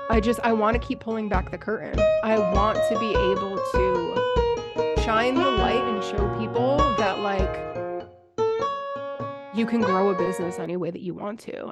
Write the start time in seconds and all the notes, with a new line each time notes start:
Already playing: C#4 C#5
0.12 C#4, kick
0.49 C#4
0.72 C#3, kick
1.10 G#4
1.34 C#4, kick
1.93 C#3, kick
1.98 D#5
2.31 F4
2.37 D#5
2.52 C#4 C#5, kick
2.75 D#5
2.95 C#5
3.14 B2 B4, kick
3.36 C#5
3.57 C5
3.74 F#3 B4, kick
3.95 A#4
4.16 B4
4.36 F#3 A#4, kick
4.57 G#4
4.76 D#4 A#4
4.97 F#3 G#4, kick
5.17 F#4
5.34 D#4 F#4
5.57 F#2 F#3 A#3 C#4, kick
5.96 C#4
6.18 A#2, kick
6.56 B2
6.78 C#3 C#5, kick
6.98 G#4
7.16 F4
7.39 D#3, kick
7.75 F3
8.00 F#2
8.38 A4
8.59 F#3 C#5
8.96 C#4
9.20 C#3 C#4
9.57 A#3
9.80 F#3 C#5
10.18 A#4
10.41 F#2 F#4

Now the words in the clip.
I just I want to keep pulling back the curtain. I want to be able to shine the light and show people that like you can grow a business any way that you want to.